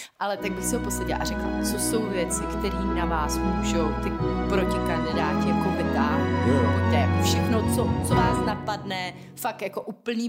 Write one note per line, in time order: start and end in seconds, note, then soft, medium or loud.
0.37 4.15 B1 soft
0.37 0.82 F#3 soft
0.37 0.49 F#3 soft
0.37 4.14 B3 soft
0.37 2.25 D#4 soft
0.37 0.49 D#4 soft
0.37 2.25 D#4 soft
0.37 0.49 B4 soft
0.37 4.15 B4 soft
0.37 0.83 F#5 soft
0.37 2.26 F#6 soft
0.49 0.62 B3 soft
0.49 0.62 F#4 soft
0.49 0.62 D#5 soft
0.61 0.74 F#3 soft
0.61 0.74 D#4 soft
0.61 0.74 B4 soft
0.73 0.86 B3 soft
0.73 0.86 F#4 soft
0.73 0.86 D#5 soft
0.85 0.97 F#3 soft
0.85 1.32 B3 soft
0.85 0.97 D#4 soft
0.85 0.97 B4 soft
0.85 1.33 B5 medium
0.97 1.09 B3 soft
0.97 1.09 F#4 soft
0.97 1.10 F#4 soft
0.97 1.10 D#5 soft
1.10 1.22 F#3 soft
1.10 1.22 D#4 soft
1.10 1.22 B4 soft
1.22 1.34 B3 soft
1.22 1.34 F#4 soft
1.22 1.34 D#5 soft
1.33 1.45 F#3 soft
1.33 1.81 G#3 medium
1.33 1.44 D#4 soft
1.33 1.45 D#4 soft
1.33 1.44 B4 soft
1.33 1.80 G#5 medium
1.44 1.57 B3 soft
1.44 1.57 F#4 soft
1.44 1.58 F#4 soft
1.44 1.57 D#5 soft
1.56 1.69 F#3 soft
1.56 1.69 D#4 soft
1.56 1.69 B4 soft
1.68 1.81 B3 soft
1.68 1.81 F#4 soft
1.68 1.81 D#5 soft
1.80 1.92 F#3 soft
1.80 2.29 F#3 soft
1.80 1.92 D#4 soft
1.80 1.92 B4 soft
1.80 2.29 F#5 medium
1.92 2.05 B3 soft
1.92 2.05 F#4 soft
1.92 2.05 D#5 soft
2.04 2.17 F#3 soft
2.04 2.17 D#4 soft
2.04 2.17 B4 soft
2.16 2.29 B3 soft
2.16 2.29 F#4 soft
2.16 2.29 D#5 soft
2.28 2.98 E3 medium
2.28 2.40 G#3 soft
2.28 4.19 E4 soft
2.28 2.40 E4 soft
2.28 4.15 E4 soft
2.28 2.41 G#4 soft
2.28 2.41 B4 soft
2.28 2.99 E5 medium
2.28 4.21 E6 soft
2.41 2.53 B3 soft
2.41 2.54 E4 soft
2.41 2.53 G#4 soft
2.41 2.52 G#4 soft
2.53 2.65 G#3 soft
2.53 2.65 E4 soft
2.53 2.65 G#4 soft
2.53 2.65 B4 soft
2.65 2.77 B3 soft
2.65 2.77 E4 soft
2.65 2.77 G#4 soft
2.65 2.76 G#4 soft
2.77 2.88 G#3 soft
2.77 2.88 E4 soft
2.77 2.88 G#4 soft
2.77 2.88 B4 soft
2.88 3.00 B3 soft
2.88 3.01 E4 soft
2.88 3.00 G#4 soft
2.98 3.24 F#3 medium
2.98 3.12 G#3 soft
2.98 3.12 E4 soft
2.98 3.11 G#4 soft
2.98 3.13 B4 soft
2.98 3.06 F#5 medium
3.11 3.24 B3 soft
3.11 3.24 E4 soft
3.11 3.24 G#4 soft
3.11 3.23 G#4 soft
3.22 3.34 G#3 soft
3.22 4.19 G#3 medium
3.22 3.34 E4 soft
3.22 3.35 G#4 soft
3.22 3.35 B4 soft
3.22 4.16 G#5 medium
3.35 3.47 B3 soft
3.35 3.48 E4 soft
3.35 3.47 G#4 soft
3.35 3.46 G#4 soft
3.46 3.59 G#3 soft
3.46 3.59 E4 soft
3.46 3.58 G#4 soft
3.46 3.60 B4 soft
3.59 3.71 B3 soft
3.59 3.72 E4 soft
3.59 3.71 G#4 soft
3.59 3.70 G#4 soft
3.70 3.82 G#3 soft
3.70 3.82 E4 soft
3.70 3.82 G#4 soft
3.70 3.82 B4 soft
3.82 3.95 B3 soft
3.82 3.95 E4 soft
3.82 3.95 G#4 soft
3.82 3.93 G#4 soft
3.94 4.07 G#3 soft
3.94 4.07 E4 soft
3.94 4.05 G#4 soft
3.94 4.07 B4 soft
4.06 4.18 B3 soft
4.06 4.18 E4 soft
4.06 4.19 G#4 soft
4.18 5.11 B1 medium
4.18 4.86 B2 medium
4.18 4.30 F#3 medium
4.18 4.65 F#3 medium
4.18 5.11 B3 medium
4.18 4.30 D#4 soft
4.18 5.12 D#4 medium
4.18 5.14 F#4 medium
4.18 4.29 B4 medium
4.18 5.11 B4 medium
4.18 4.30 D#5 medium
4.18 4.65 F#5 medium
4.18 6.12 D#6 soft
4.30 4.42 B3 soft
4.30 4.42 F#4 soft
4.30 4.43 F#4 soft
4.30 4.43 F#5 soft
4.42 4.54 F#3 soft
4.42 4.54 D#4 soft
4.42 4.54 B4 soft
4.42 4.54 D#5 soft
4.54 4.66 B3 soft
4.54 4.66 F#4 soft
4.54 4.66 F#5 soft
4.65 4.77 F#3 soft
4.65 5.13 B3 medium
4.65 4.77 D#4 soft
4.65 4.76 B4 medium
4.65 4.76 D#5 soft
4.65 5.11 B5 medium
4.77 4.89 B3 soft
4.77 4.89 F#4 soft
4.77 4.89 F#5 soft
4.88 5.01 F#3 soft
4.88 5.01 D#4 soft
4.88 5.00 B4 soft
4.88 5.00 D#5 soft
5.01 5.13 B3 soft
5.01 5.13 F#4 medium
5.01 5.13 F#4 soft
5.01 5.13 F#5 soft
5.12 6.10 E2 medium
5.12 5.24 E3 medium
5.12 5.83 G#3 medium
5.12 6.10 G#3 medium
5.12 7.81 C#4 medium
5.12 5.24 C#4 medium
5.12 7.85 E4 medium
5.12 6.10 G#4 medium
5.12 5.24 G#4 medium
5.12 5.24 E5 medium
5.12 5.85 G#5 medium
5.25 5.37 G#3 medium
5.25 5.37 E4 medium
5.25 5.37 C#5 soft
5.36 5.48 E3 medium
5.36 5.48 C#4 medium
5.36 5.49 G#4 soft
5.36 5.49 E5 soft
5.49 5.61 G#3 medium
5.49 5.61 E4 medium
5.49 5.61 C#5 soft
5.61 5.72 E3 soft
5.61 5.72 C#4 medium
5.61 5.73 G#4 medium
5.61 5.72 E5 medium
5.73 5.85 G#3 medium
5.73 5.85 E4 medium
5.73 5.86 E4 medium
5.73 5.86 C#5 medium
5.85 5.97 E3 medium
5.85 6.10 A#3 medium
5.85 5.97 C#4 soft
5.85 5.98 G#4 medium
5.85 5.98 E5 medium
5.85 6.10 A#5 medium
5.97 6.09 G#3 soft
5.97 6.09 E4 soft
5.97 6.10 E4 soft
5.97 6.10 C#5 soft
6.09 7.90 F#2 medium
6.09 6.21 E3 medium
6.09 7.82 E3 medium
6.09 6.83 B3 medium
6.09 6.21 C#4 medium
6.09 7.85 F#4 medium
6.09 6.22 F#4 medium
6.09 6.22 C#5 medium
6.09 6.82 B5 medium
6.09 7.86 C#6 medium
6.21 6.34 F#3 medium
6.21 6.33 B3 medium
6.21 6.34 E4 soft
6.21 6.35 B4 soft
6.34 6.46 E3 medium
6.34 6.46 C#4 medium
6.34 6.46 F#4 medium
6.34 6.47 C#5 soft
6.46 6.59 F#3 medium
6.46 6.59 B3 medium
6.46 6.59 E4 medium
6.46 6.59 B4 medium
6.58 6.70 E3 medium
6.58 6.70 C#4 medium
6.58 6.71 F#4 medium
6.58 6.71 C#5 medium
6.71 6.84 F#3 soft
6.71 6.84 B3 medium
6.71 6.84 E4 medium
6.71 6.84 B4 soft
6.83 6.96 E3 medium
6.83 7.08 A#3 medium
6.83 6.96 C#4 medium
6.83 6.96 F#4 medium
6.83 6.96 C#5 medium
6.83 7.08 A#5 medium
6.96 7.08 F#3 medium
6.96 7.08 B3 medium
6.96 7.09 E4 medium
6.96 7.08 B4 soft
7.08 7.15 F#2 soft
7.08 7.20 E3 medium
7.08 7.58 G#3 medium
7.08 7.20 C#4 medium
7.08 7.21 F#4 medium
7.08 7.21 C#5 medium
7.08 7.59 G#5 loud
7.21 7.34 F#3 medium
7.21 7.34 A#3 medium
7.21 7.34 E4 medium
7.21 7.35 A#4 medium
7.26 7.31 F#2 soft
7.32 7.39 F#2 soft
7.32 7.46 E3 medium
7.32 7.47 C#4 medium
7.32 7.47 F#4 soft
7.32 7.47 C#5 medium
7.41 7.47 F#2 soft
7.46 7.55 F#2 soft
7.46 7.59 F#3 medium
7.46 7.59 A#3 medium
7.46 7.60 E4 medium
7.46 7.60 A#4 medium
7.56 7.64 F#2 soft
7.56 7.71 E3 medium
7.56 8.10 A#3 medium
7.56 7.71 C#4 medium
7.56 8.10 A#5 medium
7.61 7.72 F#2 medium
7.61 7.72 F#4 medium
7.61 7.72 C#5 medium
7.72 7.80 F#2 medium
7.72 7.85 F#3 medium
7.72 7.85 A#3 medium
7.72 7.86 E4 medium
7.72 7.86 A#4 medium
7.81 7.88 F#2 medium
7.81 7.98 C#4 medium
7.86 7.96 F#2 medium
7.86 7.98 E3 medium
7.86 8.00 F#4 medium
7.86 8.00 C#5 medium
7.98 8.05 F#2 medium
7.98 8.08 F#3 soft
7.98 8.11 A#3 soft
7.98 8.12 E4 soft
7.98 8.12 A#4 soft
8.10 8.39 B1 medium
8.10 8.35 B2 medium
8.10 8.39 F#3 medium
8.10 8.32 F#3 medium
8.10 8.39 B3 medium
8.10 8.39 D#4 medium
8.10 8.32 D#4 medium
8.10 8.32 F#4 medium
8.10 8.40 F#4 medium
8.10 8.32 B4 medium
8.10 8.40 B4 medium
8.10 8.39 B5 medium
8.10 8.39 D#6 medium